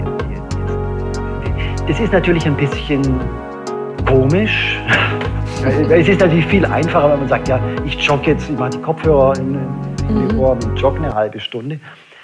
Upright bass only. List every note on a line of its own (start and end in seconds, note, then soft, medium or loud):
0.19 0.35 F#1 medium
0.51 1.43 F#1 loud
1.46 2.38 F#1 loud
2.40 2.56 F#1 medium
3.04 3.19 C#2 medium
3.22 3.34 A#1 medium
3.99 4.91 G#1 loud
4.93 5.09 G#1 medium
5.25 5.40 G#1 medium
5.57 6.49 G#1 loud
6.51 7.43 G#1 loud
7.46 7.62 G#1 medium
8.09 8.25 D#2 medium
8.27 8.39 B1 medium
9.04 9.96 F#1 loud
9.98 10.14 F#1 medium
10.30 10.46 F#1 medium
10.61 11.12 F#1 loud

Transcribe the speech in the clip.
Jetzt, das ist natürlich ein bisschen komisch. es ist natürlich viel einfacher, wenn man sagt, ja, ich jogge jetzt, ich mache die Kopfhörer in, in, in die mhm. Ohren und jogge eine halbe Stunde.